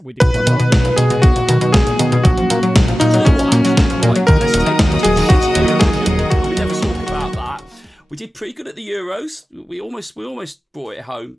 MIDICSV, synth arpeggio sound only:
0, 0, Header, 1, 2, 480
1, 0, Start_track
1, 0, Key_signature, -6, "minor"
1, 0, Tempo, 508475
1, 202, Time_signature, 4, 2, 24, 8
1, 9312, End_track
2, 0, Start_track
2, 0, Title_t, "Synth arpeggio sound"
2, 0, Program_c, 0, 84
2, 203, Note_on_c, 0, 47, 83
2, 259, Note_off_c, 0, 47, 0
2, 322, Note_on_c, 0, 46, 76
2, 436, Note_off_c, 0, 46, 0
2, 442, Note_on_c, 0, 51, 96
2, 556, Note_off_c, 0, 51, 0
2, 563, Note_on_c, 0, 47, 100
2, 656, Note_off_c, 0, 47, 0
2, 684, Note_on_c, 0, 47, 81
2, 740, Note_off_c, 0, 47, 0
2, 804, Note_on_c, 0, 46, 79
2, 917, Note_off_c, 0, 46, 0
2, 924, Note_on_c, 0, 51, 100
2, 1037, Note_off_c, 0, 51, 0
2, 1044, Note_on_c, 0, 47, 102
2, 1137, Note_off_c, 0, 47, 0
2, 1163, Note_on_c, 0, 47, 78
2, 1219, Note_off_c, 0, 47, 0
2, 1284, Note_on_c, 0, 46, 73
2, 1397, Note_off_c, 0, 46, 0
2, 1402, Note_on_c, 0, 51, 104
2, 1516, Note_off_c, 0, 51, 0
2, 1523, Note_on_c, 0, 47, 102
2, 1617, Note_off_c, 0, 47, 0
2, 1643, Note_on_c, 0, 47, 77
2, 1699, Note_off_c, 0, 47, 0
2, 1762, Note_on_c, 0, 46, 75
2, 1876, Note_off_c, 0, 46, 0
2, 1882, Note_on_c, 0, 51, 103
2, 1996, Note_off_c, 0, 51, 0
2, 2003, Note_on_c, 0, 47, 103
2, 2097, Note_off_c, 0, 47, 0
2, 2122, Note_on_c, 0, 54, 86
2, 2179, Note_off_c, 0, 54, 0
2, 2241, Note_on_c, 0, 53, 78
2, 2356, Note_off_c, 0, 53, 0
2, 2362, Note_on_c, 0, 58, 101
2, 2476, Note_off_c, 0, 58, 0
2, 2481, Note_on_c, 0, 54, 102
2, 2576, Note_off_c, 0, 54, 0
2, 2601, Note_on_c, 0, 54, 81
2, 2658, Note_off_c, 0, 54, 0
2, 2720, Note_on_c, 0, 53, 79
2, 2835, Note_off_c, 0, 53, 0
2, 2841, Note_on_c, 0, 58, 100
2, 2956, Note_off_c, 0, 58, 0
2, 2961, Note_on_c, 0, 54, 99
2, 3056, Note_off_c, 0, 54, 0
2, 3081, Note_on_c, 0, 54, 76
2, 3138, Note_off_c, 0, 54, 0
2, 3201, Note_on_c, 0, 53, 75
2, 3316, Note_off_c, 0, 53, 0
2, 3321, Note_on_c, 0, 58, 101
2, 3435, Note_off_c, 0, 58, 0
2, 3441, Note_on_c, 0, 54, 104
2, 3536, Note_off_c, 0, 54, 0
2, 3562, Note_on_c, 0, 54, 78
2, 3619, Note_off_c, 0, 54, 0
2, 3682, Note_on_c, 0, 53, 75
2, 3796, Note_off_c, 0, 53, 0
2, 3803, Note_on_c, 0, 58, 103
2, 3917, Note_off_c, 0, 58, 0
2, 3924, Note_on_c, 0, 54, 99
2, 4017, Note_off_c, 0, 54, 0
2, 4044, Note_on_c, 0, 51, 85
2, 4099, Note_off_c, 0, 51, 0
2, 4163, Note_on_c, 0, 49, 77
2, 4276, Note_off_c, 0, 49, 0
2, 4282, Note_on_c, 0, 54, 98
2, 4396, Note_off_c, 0, 54, 0
2, 4402, Note_on_c, 0, 51, 103
2, 4496, Note_off_c, 0, 51, 0
2, 4523, Note_on_c, 0, 51, 83
2, 4579, Note_off_c, 0, 51, 0
2, 4644, Note_on_c, 0, 49, 82
2, 4757, Note_off_c, 0, 49, 0
2, 4763, Note_on_c, 0, 54, 98
2, 4877, Note_off_c, 0, 54, 0
2, 4882, Note_on_c, 0, 51, 106
2, 4976, Note_off_c, 0, 51, 0
2, 5002, Note_on_c, 0, 51, 75
2, 5059, Note_off_c, 0, 51, 0
2, 5123, Note_on_c, 0, 49, 78
2, 5236, Note_off_c, 0, 49, 0
2, 5243, Note_on_c, 0, 54, 103
2, 5357, Note_off_c, 0, 54, 0
2, 5364, Note_on_c, 0, 51, 107
2, 5457, Note_off_c, 0, 51, 0
2, 5604, Note_on_c, 0, 49, 77
2, 5717, Note_off_c, 0, 49, 0
2, 5722, Note_on_c, 0, 54, 102
2, 5836, Note_off_c, 0, 54, 0
2, 5842, Note_on_c, 0, 51, 100
2, 5936, Note_off_c, 0, 51, 0
2, 5963, Note_on_c, 0, 51, 83
2, 6019, Note_off_c, 0, 51, 0
2, 6082, Note_on_c, 0, 49, 77
2, 6196, Note_off_c, 0, 49, 0
2, 6202, Note_on_c, 0, 54, 96
2, 6316, Note_off_c, 0, 54, 0
2, 6322, Note_on_c, 0, 51, 101
2, 6416, Note_off_c, 0, 51, 0
2, 6442, Note_on_c, 0, 51, 80
2, 6499, Note_off_c, 0, 51, 0
2, 6562, Note_on_c, 0, 49, 79
2, 6676, Note_off_c, 0, 49, 0
2, 6682, Note_on_c, 0, 54, 102
2, 6796, Note_off_c, 0, 54, 0
2, 6802, Note_on_c, 0, 51, 102
2, 6896, Note_off_c, 0, 51, 0
2, 6921, Note_on_c, 0, 51, 78
2, 6978, Note_off_c, 0, 51, 0
2, 7042, Note_on_c, 0, 49, 77
2, 7150, Note_off_c, 0, 49, 0
2, 7161, Note_on_c, 0, 49, 76
2, 7256, Note_off_c, 0, 49, 0
2, 7281, Note_on_c, 0, 58, 103
2, 7338, Note_off_c, 0, 58, 0
2, 7401, Note_on_c, 0, 56, 96
2, 7496, Note_off_c, 0, 56, 0
2, 7521, Note_on_c, 0, 51, 74
2, 7616, Note_off_c, 0, 51, 0
2, 7641, Note_on_c, 0, 51, 77
2, 7756, Note_off_c, 0, 51, 0
2, 7761, Note_on_c, 0, 49, 102
2, 7818, Note_off_c, 0, 49, 0
2, 9312, End_track
0, 0, End_of_file